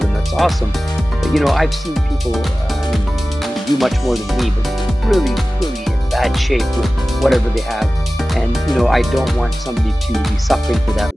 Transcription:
Already playing: string section D5 D6
0.01 fm bass D#2, grand piano D#3 D#4 G4 A#4 D5 G5, kick, closed hi-hat, tambourine
0.15 tambourine
0.25 closed hi-hat, open hi-hat, tambourine
0.38 fm bass D#2, grand piano D#3 D#4 G4 A#4 D5 G5, closed hi-hat, tambourine
0.50 kick, snare, clap, closed hi-hat, tambourine
0.74 fm bass D#2, grand piano D#3 D#4 G4 A#4 D5 G5, closed hi-hat, open hi-hat, tambourine
0.88 snare, closed hi-hat, tambourine
0.98 kick, closed hi-hat, tambourine, high conga
1.11 fm bass D#2, grand piano D#3 D#4 G4 A#4 D5 C6, tambourine
1.23 closed hi-hat, open hi-hat, tambourine, high conga
1.36 closed hi-hat, tambourine
1.47 fm bass D#2, grand piano D#3 D#4 G4 A#4 D5 G5, kick, snare, clap, closed hi-hat
1.72 snare, closed hi-hat, open hi-hat, tambourine
1.85 closed hi-hat, tambourine
1.96 fm bass D2, grand piano D4 A4 D5 G5, kick, closed hi-hat, tambourine
2.10 tambourine
2.20 closed hi-hat, open hi-hat, tambourine
2.33 fm bass D2, grand piano D4 A4 D5 G5, closed hi-hat, tambourine, high conga
2.44 kick, snare, clap, closed hi-hat, tambourine
2.58 tambourine
2.69 fm bass D2, grand piano D4 A4 D5 G5, closed hi-hat, open hi-hat, tambourine
2.83 snare, closed hi-hat, tambourine
2.93 kick, snare, clap, closed hi-hat, tambourine, high conga
3.07 fm bass D2, grand piano D4 A4 D5 B5, tambourine
3.17 closed hi-hat, open hi-hat, tambourine, high conga
3.32 closed hi-hat, tambourine
3.42 grand piano D4 A4 D5 G5, snare, clap, closed hi-hat, tambourine
3.55 snare, closed hi-hat, tambourine
3.67 snare, closed hi-hat, open hi-hat, tambourine
3.80 snare, closed hi-hat, tambourine, high conga
3.91 fm bass G1, grand piano G3 D4 F#4 G4 B4 F#5, string section D5 D6, kick, closed hi-hat, crash, tambourine
4.05 tambourine
4.16 closed hi-hat, open hi-hat, tambourine
4.29 fm bass G1, grand piano G3 D4 F#4 G4 B4 F#5, closed hi-hat, tambourine
4.40 kick, snare, clap, closed hi-hat, tambourine
4.65 fm bass G1, grand piano G3 D4 F#4 G4 B4 F#5, closed hi-hat, open hi-hat, tambourine
4.78 snare, closed hi-hat, tambourine
4.88 kick, closed hi-hat, tambourine, high conga
5.02 fm bass G1, grand piano G3 D4 F#4 G4 B4 A5, tambourine
5.13 closed hi-hat, open hi-hat, tambourine, high conga
5.27 closed hi-hat, tambourine
5.38 fm bass G1, grand piano G3 D4 F#4 G4 B4 F#5, kick, snare, clap, closed hi-hat, tambourine
5.62 snare, closed hi-hat, open hi-hat, tambourine
5.75 closed hi-hat, tambourine
5.86 fm bass C2, grand piano C3 E4 G4 B4 C5 G5, kick, closed hi-hat, tambourine
6.01 tambourine
6.11 closed hi-hat, open hi-hat, tambourine
6.24 fm bass C2, grand piano C3 E4 G4 B4 C5 G5, closed hi-hat, tambourine
6.35 kick, snare, clap, closed hi-hat, tambourine
6.60 fm bass C2, grand piano C3 E4 G4 B4 C5 G5, closed hi-hat, open hi-hat, tambourine
6.73 snare, closed hi-hat, tambourine
6.84 kick, clap, closed hi-hat, tambourine, high conga
6.97 fm bass C2, grand piano C3 E4 G4 B4 C5 B5, snare, tambourine
7.09 closed hi-hat, open hi-hat, tambourine, high conga
7.22 closed hi-hat, tambourine
7.33 fm bass C2, grand piano E4 G4 B4 C5 G5, kick, snare, clap, closed hi-hat, tambourine
7.57 closed hi-hat, open hi-hat, tambourine
7.71 closed hi-hat, tambourine
7.82 fm bass D#2, grand piano D#3 D#4 G4 A#4 D5 G5, kick, closed hi-hat, tambourine
7.95 tambourine
8.06 closed hi-hat, open hi-hat, tambourine
8.19 fm bass D#2, grand piano D#3 D#4 G4 A#4 D5 G5, closed hi-hat, tambourine
8.30 kick, snare, clap, closed hi-hat, tambourine
8.55 fm bass D#2, grand piano D#3 D#4 G4 A#4 D5 G5, closed hi-hat, open hi-hat, tambourine
8.68 snare, closed hi-hat, tambourine
8.79 kick, closed hi-hat, tambourine, high conga
8.92 fm bass D#2, grand piano D#3 D#4 G4 A#4 D5 C6, tambourine
9.03 closed hi-hat, open hi-hat, tambourine, high conga
9.16 closed hi-hat, tambourine
9.28 fm bass D#2, grand piano D#3 D#4 G4 A#4 D5 G5, kick, snare, clap, closed hi-hat, tambourine
9.52 snare, closed hi-hat, open hi-hat, tambourine
9.65 closed hi-hat, tambourine
9.77 fm bass D2, grand piano D4 A4 D5 G5, kick, closed hi-hat, tambourine
9.90 tambourine
10.01 closed hi-hat, open hi-hat, tambourine
10.14 fm bass D2, grand piano D4 A4 D5 G5, closed hi-hat, tambourine
10.25 kick, snare, clap, closed hi-hat, tambourine
10.50 fm bass D2, grand piano D4 A4 D5 G5, closed hi-hat, open hi-hat, tambourine
10.63 snare, closed hi-hat, tambourine
10.74 kick, clap, closed hi-hat, tambourine, high conga
10.87 fm bass D2, grand piano D4 A4 D5 B5, snare, tambourine
10.98 closed hi-hat, open hi-hat, tambourine, high conga

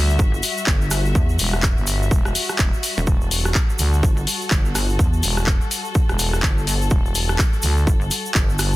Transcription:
Already playing: fm bass D2, string section G3 F#4 E5
0.10 shaker
0.19 wobble bass G1, kick, shaker
0.34 shaker
0.43 open hi-hat, shaker
0.57 shaker
0.67 wobble bass G1, kick, clap, shaker
0.82 shaker
0.91 cross-stick, open hi-hat, shaker
1.05 shaker
1.15 wobble bass E2, kick, shaker
1.29 shaker
1.39 fm bass E1, open hi-hat, shaker
1.53 cross-stick, shaker
1.63 kick, clap, shaker
1.77 fm bass G1, shaker
1.87 open hi-hat, shaker
2.03 shaker
2.11 fm bass E1, kick, shaker
2.25 cross-stick, shaker
2.35 open hi-hat, shaker
2.49 cross-stick, shaker
2.59 fm bass E1, kick, clap, shaker
2.73 shaker
2.83 open hi-hat, shaker
2.97 wobble bass E1, shaker
3.07 fm bass E1, string section A4, kick, shaker
3.21 shaker
3.31 open hi-hat, shaker
3.45 cross-stick, shaker
3.55 kick, clap, shaker
3.70 shaker
3.79 fm bass D2, open hi-hat, shaker
3.93 shaker
4.03 wobble bass G1, kick, shaker
4.17 shaker
4.27 open hi-hat, shaker
4.41 shaker
4.51 wobble bass G1, kick, clap, shaker
4.65 shaker
4.75 cross-stick, open hi-hat, shaker
4.89 shaker
4.99 wobble bass E2, kick, shaker
5.13 shaker
5.23 fm bass E1, open hi-hat, shaker
5.37 cross-stick, shaker
5.46 kick, clap, shaker
5.61 shaker
5.71 open hi-hat, shaker
5.85 shaker
5.95 kick, shaker
6.09 fm bass E1, cross-stick, shaker
6.19 open hi-hat, shaker
6.33 cross-stick, shaker
6.43 wobble bass G1, kick, clap, shaker
6.58 shaker
6.67 open hi-hat, shaker
6.81 shaker
6.90 fm bass E1, kick, shaker
7.06 shaker
7.15 open hi-hat, shaker
7.29 cross-stick, shaker
7.39 kick, clap, shaker
7.53 shaker
7.62 fm bass D2, open hi-hat, shaker
7.77 shaker
7.87 wobble bass G1, kick, shaker
8.01 shaker
8.11 open hi-hat, shaker
8.25 shaker
8.34 wobble bass G1, kick, clap, shaker
8.49 shaker
8.59 cross-stick, open hi-hat, shaker

